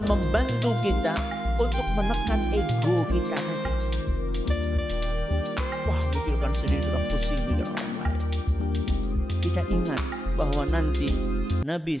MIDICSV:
0, 0, Header, 1, 6, 480
1, 0, Start_track
1, 0, Tempo, 550459
1, 63, Time_signature, 4, 2, 24, 8
1, 10138, End_track
2, 0, Start_track
2, 0, Title_t, "Analog synth pad"
2, 0, Program_c, 0, 89
2, 0, Note_on_c, 0, 70, 71
2, 66, Note_on_c, 0, 51, 77
2, 67, Note_on_c, 0, 84, 84
2, 1966, Note_off_c, 0, 84, 0
2, 1978, Note_on_c, 0, 86, 87
2, 3881, Note_off_c, 0, 86, 0
2, 3906, Note_on_c, 0, 86, 81
2, 3907, Note_on_c, 0, 79, 71
2, 7706, Note_off_c, 0, 70, 0
2, 7709, Note_off_c, 0, 51, 0
2, 7709, Note_off_c, 0, 86, 0
2, 7710, Note_off_c, 0, 79, 0
2, 7741, Note_on_c, 0, 72, 69
2, 7743, Note_on_c, 0, 65, 77
2, 7743, Note_on_c, 0, 87, 82
2, 10138, Note_off_c, 0, 65, 0
2, 10138, Note_off_c, 0, 72, 0
2, 10138, Note_off_c, 0, 87, 0
2, 10138, End_track
3, 0, Start_track
3, 0, Title_t, "Soprano saxophone"
3, 0, Program_c, 1, 64
3, 21, Note_on_c, 1, 74, 58
3, 84, Note_on_c, 1, 72, 88
3, 97, Note_off_c, 1, 74, 0
3, 558, Note_on_c, 1, 77, 101
3, 571, Note_off_c, 1, 72, 0
3, 1028, Note_off_c, 1, 77, 0
3, 1033, Note_on_c, 1, 77, 101
3, 1475, Note_off_c, 1, 77, 0
3, 1514, Note_on_c, 1, 79, 96
3, 1759, Note_on_c, 1, 80, 95
3, 1772, Note_off_c, 1, 79, 0
3, 1996, Note_on_c, 1, 79, 104
3, 2009, Note_off_c, 1, 80, 0
3, 2229, Note_off_c, 1, 79, 0
3, 2239, Note_on_c, 1, 77, 91
3, 2479, Note_on_c, 1, 74, 100
3, 2492, Note_off_c, 1, 77, 0
3, 2659, Note_off_c, 1, 74, 0
3, 2659, Note_on_c, 1, 74, 58
3, 2716, Note_on_c, 1, 72, 88
3, 2730, Note_off_c, 1, 74, 0
3, 3670, Note_off_c, 1, 72, 0
3, 3925, Note_on_c, 1, 74, 109
3, 4138, Note_off_c, 1, 74, 0
3, 4169, Note_on_c, 1, 74, 108
3, 4841, Note_off_c, 1, 74, 0
3, 4879, Note_on_c, 1, 72, 98
3, 5318, Note_off_c, 1, 72, 0
3, 5360, Note_on_c, 1, 70, 87
3, 5464, Note_off_c, 1, 70, 0
3, 5596, Note_on_c, 1, 74, 104
3, 6995, Note_off_c, 1, 74, 0
3, 10138, End_track
4, 0, Start_track
4, 0, Title_t, "FM electric piano"
4, 0, Program_c, 2, 5
4, 0, Control_c, 2, 64, 127
4, 38, Note_on_c, 2, 56, 77
4, 53, Note_on_c, 2, 60, 73
4, 67, Note_on_c, 2, 63, 70
4, 73, Control_c, 2, 64, 0
4, 80, Note_on_c, 2, 65, 89
4, 236, Control_c, 2, 64, 127
4, 743, Note_off_c, 2, 56, 0
4, 751, Note_off_c, 2, 60, 0
4, 757, Note_off_c, 2, 63, 0
4, 761, Note_on_c, 2, 56, 77
4, 764, Note_off_c, 2, 65, 0
4, 775, Note_on_c, 2, 60, 71
4, 789, Note_on_c, 2, 63, 68
4, 803, Note_on_c, 2, 67, 83
4, 1944, Note_off_c, 2, 56, 0
4, 1951, Note_off_c, 2, 60, 0
4, 1958, Note_off_c, 2, 63, 0
4, 1963, Note_on_c, 2, 56, 89
4, 1965, Note_off_c, 2, 67, 0
4, 1976, Note_on_c, 2, 60, 88
4, 1990, Note_on_c, 2, 63, 86
4, 2005, Note_on_c, 2, 65, 106
4, 2665, Note_off_c, 2, 56, 0
4, 2672, Note_off_c, 2, 60, 0
4, 2678, Note_on_c, 2, 56, 79
4, 2679, Note_off_c, 2, 63, 0
4, 2686, Note_off_c, 2, 65, 0
4, 2694, Note_on_c, 2, 60, 77
4, 2708, Note_on_c, 2, 63, 75
4, 2720, Note_on_c, 2, 65, 92
4, 3863, Note_off_c, 2, 56, 0
4, 3871, Note_off_c, 2, 60, 0
4, 3878, Note_off_c, 2, 63, 0
4, 3881, Note_on_c, 2, 55, 84
4, 3884, Note_off_c, 2, 65, 0
4, 3894, Note_on_c, 2, 58, 69
4, 3908, Note_on_c, 2, 62, 72
4, 3914, Control_c, 2, 64, 0
4, 3923, Note_on_c, 2, 65, 90
4, 4073, Control_c, 2, 64, 127
4, 4584, Note_off_c, 2, 55, 0
4, 4591, Note_off_c, 2, 58, 0
4, 4598, Note_off_c, 2, 62, 0
4, 4604, Note_on_c, 2, 55, 76
4, 4605, Note_off_c, 2, 65, 0
4, 4617, Note_on_c, 2, 58, 68
4, 4634, Note_on_c, 2, 62, 72
4, 4647, Note_on_c, 2, 67, 86
4, 5786, Note_off_c, 2, 55, 0
4, 5792, Note_off_c, 2, 58, 0
4, 5801, Note_off_c, 2, 62, 0
4, 5805, Note_on_c, 2, 55, 90
4, 5808, Note_off_c, 2, 67, 0
4, 5819, Note_on_c, 2, 58, 85
4, 5832, Note_on_c, 2, 62, 85
4, 5845, Note_on_c, 2, 65, 108
4, 6506, Note_off_c, 2, 55, 0
4, 6513, Note_off_c, 2, 58, 0
4, 6520, Note_off_c, 2, 62, 0
4, 6520, Note_on_c, 2, 55, 79
4, 6526, Note_off_c, 2, 65, 0
4, 6537, Note_on_c, 2, 58, 77
4, 6551, Note_on_c, 2, 62, 73
4, 6564, Note_on_c, 2, 65, 92
4, 7469, Note_off_c, 2, 55, 0
4, 7477, Note_off_c, 2, 58, 0
4, 7484, Note_off_c, 2, 62, 0
4, 7487, Note_on_c, 2, 55, 78
4, 7490, Note_off_c, 2, 65, 0
4, 7495, Note_on_c, 2, 58, 72
4, 7502, Note_on_c, 2, 62, 74
4, 7509, Note_on_c, 2, 67, 92
4, 7707, Note_off_c, 2, 55, 0
4, 7711, Note_off_c, 2, 58, 0
4, 7715, Note_off_c, 2, 62, 0
4, 7719, Note_off_c, 2, 67, 0
4, 7719, Note_on_c, 2, 56, 80
4, 7734, Note_on_c, 2, 60, 69
4, 7748, Note_on_c, 2, 63, 70
4, 7753, Control_c, 2, 64, 0
4, 7762, Note_on_c, 2, 67, 86
4, 7928, Control_c, 2, 64, 127
4, 8423, Note_off_c, 2, 56, 0
4, 8431, Note_off_c, 2, 60, 0
4, 8438, Note_off_c, 2, 63, 0
4, 8440, Note_on_c, 2, 56, 79
4, 8445, Note_off_c, 2, 67, 0
4, 8454, Note_on_c, 2, 60, 67
4, 8467, Note_on_c, 2, 63, 73
4, 8483, Note_on_c, 2, 68, 81
4, 9624, Note_off_c, 2, 56, 0
4, 9631, Note_off_c, 2, 60, 0
4, 9637, Note_off_c, 2, 63, 0
4, 9640, Note_on_c, 2, 56, 87
4, 9645, Note_off_c, 2, 68, 0
4, 9654, Note_on_c, 2, 60, 83
4, 9667, Note_on_c, 2, 63, 82
4, 9682, Note_on_c, 2, 67, 104
4, 10138, Note_off_c, 2, 56, 0
4, 10138, Note_off_c, 2, 60, 0
4, 10138, Note_off_c, 2, 63, 0
4, 10138, Note_off_c, 2, 67, 0
4, 10138, End_track
5, 0, Start_track
5, 0, Title_t, "Analog synth bass"
5, 0, Program_c, 3, 38
5, 60, Note_on_c, 3, 34, 96
5, 361, Note_off_c, 3, 34, 0
5, 427, Note_on_c, 3, 46, 91
5, 722, Note_off_c, 3, 46, 0
5, 781, Note_on_c, 3, 34, 108
5, 866, Note_off_c, 3, 34, 0
5, 1260, Note_on_c, 3, 34, 81
5, 1561, Note_off_c, 3, 34, 0
5, 1624, Note_on_c, 3, 29, 79
5, 1921, Note_off_c, 3, 29, 0
5, 1978, Note_on_c, 3, 34, 99
5, 2280, Note_off_c, 3, 34, 0
5, 2345, Note_on_c, 3, 46, 94
5, 2641, Note_off_c, 3, 46, 0
5, 2697, Note_on_c, 3, 34, 104
5, 2784, Note_off_c, 3, 34, 0
5, 3179, Note_on_c, 3, 34, 80
5, 3481, Note_off_c, 3, 34, 0
5, 3547, Note_on_c, 3, 29, 85
5, 3842, Note_off_c, 3, 29, 0
5, 3902, Note_on_c, 3, 39, 97
5, 4202, Note_off_c, 3, 39, 0
5, 4267, Note_on_c, 3, 27, 92
5, 4562, Note_off_c, 3, 27, 0
5, 4624, Note_on_c, 3, 39, 101
5, 4708, Note_off_c, 3, 39, 0
5, 5102, Note_on_c, 3, 39, 79
5, 5402, Note_off_c, 3, 39, 0
5, 5467, Note_on_c, 3, 34, 83
5, 5762, Note_off_c, 3, 34, 0
5, 5821, Note_on_c, 3, 39, 95
5, 6122, Note_off_c, 3, 39, 0
5, 6185, Note_on_c, 3, 27, 86
5, 6481, Note_off_c, 3, 27, 0
5, 6541, Note_on_c, 3, 39, 106
5, 6626, Note_off_c, 3, 39, 0
5, 7021, Note_on_c, 3, 39, 80
5, 7322, Note_off_c, 3, 39, 0
5, 7386, Note_on_c, 3, 39, 98
5, 7682, Note_off_c, 3, 39, 0
5, 7739, Note_on_c, 3, 29, 91
5, 8041, Note_off_c, 3, 29, 0
5, 8104, Note_on_c, 3, 41, 93
5, 8401, Note_off_c, 3, 41, 0
5, 8459, Note_on_c, 3, 29, 103
5, 8546, Note_off_c, 3, 29, 0
5, 8940, Note_on_c, 3, 29, 82
5, 9241, Note_off_c, 3, 29, 0
5, 9308, Note_on_c, 3, 36, 84
5, 9603, Note_off_c, 3, 36, 0
5, 9660, Note_on_c, 3, 29, 94
5, 9961, Note_off_c, 3, 29, 0
5, 10028, Note_on_c, 3, 41, 97
5, 10138, Note_off_c, 3, 41, 0
5, 10138, End_track
6, 0, Start_track
6, 0, Title_t, "Drums"
6, 60, Note_on_c, 9, 36, 110
6, 60, Note_on_c, 9, 42, 66
6, 65, Note_on_c, 9, 69, 49
6, 147, Note_off_c, 9, 36, 0
6, 147, Note_off_c, 9, 42, 0
6, 153, Note_off_c, 9, 69, 0
6, 189, Note_on_c, 9, 69, 32
6, 277, Note_off_c, 9, 69, 0
6, 300, Note_on_c, 9, 36, 106
6, 387, Note_off_c, 9, 36, 0
6, 424, Note_on_c, 9, 42, 44
6, 430, Note_on_c, 9, 69, 68
6, 512, Note_off_c, 9, 42, 0
6, 517, Note_off_c, 9, 69, 0
6, 540, Note_on_c, 9, 42, 69
6, 545, Note_on_c, 9, 69, 55
6, 627, Note_off_c, 9, 42, 0
6, 633, Note_off_c, 9, 69, 0
6, 670, Note_on_c, 9, 69, 32
6, 757, Note_off_c, 9, 69, 0
6, 909, Note_on_c, 9, 69, 69
6, 996, Note_off_c, 9, 69, 0
6, 1018, Note_on_c, 9, 39, 76
6, 1018, Note_on_c, 9, 42, 63
6, 1019, Note_on_c, 9, 36, 104
6, 1024, Note_on_c, 9, 69, 53
6, 1106, Note_off_c, 9, 36, 0
6, 1106, Note_off_c, 9, 39, 0
6, 1106, Note_off_c, 9, 42, 0
6, 1111, Note_off_c, 9, 69, 0
6, 1145, Note_on_c, 9, 77, 71
6, 1150, Note_on_c, 9, 69, 30
6, 1232, Note_off_c, 9, 77, 0
6, 1237, Note_off_c, 9, 69, 0
6, 1389, Note_on_c, 9, 69, 63
6, 1476, Note_off_c, 9, 69, 0
6, 1498, Note_on_c, 9, 42, 62
6, 1503, Note_on_c, 9, 69, 46
6, 1585, Note_off_c, 9, 42, 0
6, 1590, Note_off_c, 9, 69, 0
6, 1631, Note_on_c, 9, 69, 31
6, 1718, Note_off_c, 9, 69, 0
6, 1865, Note_on_c, 9, 42, 42
6, 1871, Note_on_c, 9, 69, 63
6, 1952, Note_off_c, 9, 42, 0
6, 1958, Note_off_c, 9, 69, 0
6, 1978, Note_on_c, 9, 36, 114
6, 1982, Note_on_c, 9, 42, 65
6, 1987, Note_on_c, 9, 69, 54
6, 2065, Note_off_c, 9, 36, 0
6, 2069, Note_off_c, 9, 42, 0
6, 2074, Note_off_c, 9, 69, 0
6, 2113, Note_on_c, 9, 69, 33
6, 2200, Note_off_c, 9, 69, 0
6, 2345, Note_on_c, 9, 42, 46
6, 2351, Note_on_c, 9, 69, 68
6, 2433, Note_off_c, 9, 42, 0
6, 2438, Note_off_c, 9, 69, 0
6, 2459, Note_on_c, 9, 42, 64
6, 2465, Note_on_c, 9, 69, 55
6, 2546, Note_off_c, 9, 42, 0
6, 2552, Note_off_c, 9, 69, 0
6, 2592, Note_on_c, 9, 69, 34
6, 2679, Note_off_c, 9, 69, 0
6, 2832, Note_on_c, 9, 69, 66
6, 2919, Note_off_c, 9, 69, 0
6, 2941, Note_on_c, 9, 39, 75
6, 2941, Note_on_c, 9, 42, 66
6, 2946, Note_on_c, 9, 69, 52
6, 3028, Note_off_c, 9, 39, 0
6, 3028, Note_off_c, 9, 42, 0
6, 3034, Note_off_c, 9, 69, 0
6, 3075, Note_on_c, 9, 69, 33
6, 3162, Note_off_c, 9, 69, 0
6, 3180, Note_on_c, 9, 36, 60
6, 3183, Note_on_c, 9, 77, 70
6, 3267, Note_off_c, 9, 36, 0
6, 3270, Note_off_c, 9, 77, 0
6, 3313, Note_on_c, 9, 69, 62
6, 3400, Note_off_c, 9, 69, 0
6, 3422, Note_on_c, 9, 42, 62
6, 3428, Note_on_c, 9, 69, 50
6, 3510, Note_off_c, 9, 42, 0
6, 3515, Note_off_c, 9, 69, 0
6, 3546, Note_on_c, 9, 36, 95
6, 3552, Note_on_c, 9, 69, 32
6, 3633, Note_off_c, 9, 36, 0
6, 3639, Note_off_c, 9, 69, 0
6, 3788, Note_on_c, 9, 42, 40
6, 3793, Note_on_c, 9, 69, 63
6, 3875, Note_off_c, 9, 42, 0
6, 3881, Note_off_c, 9, 69, 0
6, 3901, Note_on_c, 9, 36, 115
6, 3902, Note_on_c, 9, 42, 56
6, 3907, Note_on_c, 9, 69, 52
6, 3988, Note_off_c, 9, 36, 0
6, 3989, Note_off_c, 9, 42, 0
6, 3995, Note_off_c, 9, 69, 0
6, 4033, Note_on_c, 9, 69, 34
6, 4120, Note_off_c, 9, 69, 0
6, 4141, Note_on_c, 9, 36, 102
6, 4228, Note_off_c, 9, 36, 0
6, 4269, Note_on_c, 9, 42, 41
6, 4274, Note_on_c, 9, 69, 68
6, 4356, Note_off_c, 9, 42, 0
6, 4361, Note_off_c, 9, 69, 0
6, 4382, Note_on_c, 9, 42, 61
6, 4387, Note_on_c, 9, 69, 56
6, 4469, Note_off_c, 9, 42, 0
6, 4474, Note_off_c, 9, 69, 0
6, 4514, Note_on_c, 9, 69, 35
6, 4602, Note_off_c, 9, 69, 0
6, 4753, Note_on_c, 9, 69, 73
6, 4840, Note_off_c, 9, 69, 0
6, 4862, Note_on_c, 9, 36, 108
6, 4862, Note_on_c, 9, 39, 73
6, 4862, Note_on_c, 9, 42, 62
6, 4867, Note_on_c, 9, 69, 51
6, 4949, Note_off_c, 9, 36, 0
6, 4949, Note_off_c, 9, 39, 0
6, 4949, Note_off_c, 9, 42, 0
6, 4955, Note_off_c, 9, 69, 0
6, 4989, Note_on_c, 9, 77, 72
6, 4994, Note_on_c, 9, 69, 33
6, 5076, Note_off_c, 9, 77, 0
6, 5081, Note_off_c, 9, 69, 0
6, 5234, Note_on_c, 9, 69, 62
6, 5321, Note_off_c, 9, 69, 0
6, 5342, Note_on_c, 9, 42, 58
6, 5348, Note_on_c, 9, 69, 53
6, 5430, Note_off_c, 9, 42, 0
6, 5435, Note_off_c, 9, 69, 0
6, 5474, Note_on_c, 9, 69, 33
6, 5561, Note_off_c, 9, 69, 0
6, 5708, Note_on_c, 9, 42, 37
6, 5714, Note_on_c, 9, 69, 69
6, 5795, Note_off_c, 9, 42, 0
6, 5801, Note_off_c, 9, 69, 0
6, 5821, Note_on_c, 9, 36, 103
6, 5823, Note_on_c, 9, 42, 59
6, 5829, Note_on_c, 9, 69, 56
6, 5908, Note_off_c, 9, 36, 0
6, 5911, Note_off_c, 9, 42, 0
6, 5916, Note_off_c, 9, 69, 0
6, 5952, Note_on_c, 9, 42, 30
6, 5957, Note_on_c, 9, 69, 35
6, 6039, Note_off_c, 9, 42, 0
6, 6044, Note_off_c, 9, 69, 0
6, 6190, Note_on_c, 9, 42, 42
6, 6195, Note_on_c, 9, 69, 66
6, 6277, Note_off_c, 9, 42, 0
6, 6282, Note_off_c, 9, 69, 0
6, 6302, Note_on_c, 9, 42, 62
6, 6307, Note_on_c, 9, 69, 58
6, 6389, Note_off_c, 9, 42, 0
6, 6394, Note_off_c, 9, 69, 0
6, 6430, Note_on_c, 9, 42, 28
6, 6435, Note_on_c, 9, 69, 34
6, 6517, Note_off_c, 9, 42, 0
6, 6522, Note_off_c, 9, 69, 0
6, 6671, Note_on_c, 9, 69, 64
6, 6759, Note_off_c, 9, 69, 0
6, 6781, Note_on_c, 9, 39, 74
6, 6781, Note_on_c, 9, 42, 58
6, 6787, Note_on_c, 9, 69, 56
6, 6868, Note_off_c, 9, 39, 0
6, 6868, Note_off_c, 9, 42, 0
6, 6874, Note_off_c, 9, 69, 0
6, 6910, Note_on_c, 9, 69, 29
6, 6998, Note_off_c, 9, 69, 0
6, 7021, Note_on_c, 9, 36, 58
6, 7021, Note_on_c, 9, 77, 67
6, 7108, Note_off_c, 9, 36, 0
6, 7108, Note_off_c, 9, 77, 0
6, 7150, Note_on_c, 9, 69, 61
6, 7238, Note_off_c, 9, 69, 0
6, 7259, Note_on_c, 9, 42, 52
6, 7265, Note_on_c, 9, 69, 48
6, 7347, Note_off_c, 9, 42, 0
6, 7352, Note_off_c, 9, 69, 0
6, 7386, Note_on_c, 9, 36, 101
6, 7391, Note_on_c, 9, 69, 35
6, 7474, Note_off_c, 9, 36, 0
6, 7478, Note_off_c, 9, 69, 0
6, 7627, Note_on_c, 9, 42, 37
6, 7632, Note_on_c, 9, 69, 64
6, 7714, Note_off_c, 9, 42, 0
6, 7719, Note_off_c, 9, 69, 0
6, 7740, Note_on_c, 9, 36, 112
6, 7741, Note_on_c, 9, 42, 62
6, 7747, Note_on_c, 9, 69, 51
6, 7827, Note_off_c, 9, 36, 0
6, 7828, Note_off_c, 9, 42, 0
6, 7834, Note_off_c, 9, 69, 0
6, 7871, Note_on_c, 9, 69, 33
6, 7959, Note_off_c, 9, 69, 0
6, 7980, Note_on_c, 9, 36, 98
6, 8067, Note_off_c, 9, 36, 0
6, 8107, Note_on_c, 9, 42, 43
6, 8112, Note_on_c, 9, 69, 64
6, 8194, Note_off_c, 9, 42, 0
6, 8199, Note_off_c, 9, 69, 0
6, 8220, Note_on_c, 9, 42, 63
6, 8225, Note_on_c, 9, 69, 55
6, 8307, Note_off_c, 9, 42, 0
6, 8312, Note_off_c, 9, 69, 0
6, 8350, Note_on_c, 9, 69, 33
6, 8437, Note_off_c, 9, 69, 0
6, 8590, Note_on_c, 9, 69, 66
6, 8677, Note_off_c, 9, 69, 0
6, 8699, Note_on_c, 9, 39, 70
6, 8699, Note_on_c, 9, 42, 61
6, 8701, Note_on_c, 9, 36, 95
6, 8705, Note_on_c, 9, 69, 51
6, 8786, Note_off_c, 9, 39, 0
6, 8786, Note_off_c, 9, 42, 0
6, 8788, Note_off_c, 9, 36, 0
6, 8792, Note_off_c, 9, 69, 0
6, 8826, Note_on_c, 9, 77, 71
6, 8831, Note_on_c, 9, 69, 32
6, 8913, Note_off_c, 9, 77, 0
6, 8918, Note_off_c, 9, 69, 0
6, 9072, Note_on_c, 9, 69, 62
6, 9159, Note_off_c, 9, 69, 0
6, 9179, Note_on_c, 9, 42, 53
6, 9185, Note_on_c, 9, 69, 49
6, 9266, Note_off_c, 9, 42, 0
6, 9272, Note_off_c, 9, 69, 0
6, 9310, Note_on_c, 9, 69, 32
6, 9398, Note_off_c, 9, 69, 0
6, 9545, Note_on_c, 9, 42, 41
6, 9550, Note_on_c, 9, 69, 65
6, 9632, Note_off_c, 9, 42, 0
6, 9637, Note_off_c, 9, 69, 0
6, 9658, Note_on_c, 9, 42, 63
6, 9661, Note_on_c, 9, 36, 103
6, 9663, Note_on_c, 9, 69, 48
6, 9745, Note_off_c, 9, 42, 0
6, 9748, Note_off_c, 9, 36, 0
6, 9751, Note_off_c, 9, 69, 0
6, 9790, Note_on_c, 9, 69, 35
6, 9877, Note_off_c, 9, 69, 0
6, 10025, Note_on_c, 9, 42, 45
6, 10031, Note_on_c, 9, 69, 62
6, 10113, Note_off_c, 9, 42, 0
6, 10118, Note_off_c, 9, 69, 0
6, 10138, End_track
0, 0, End_of_file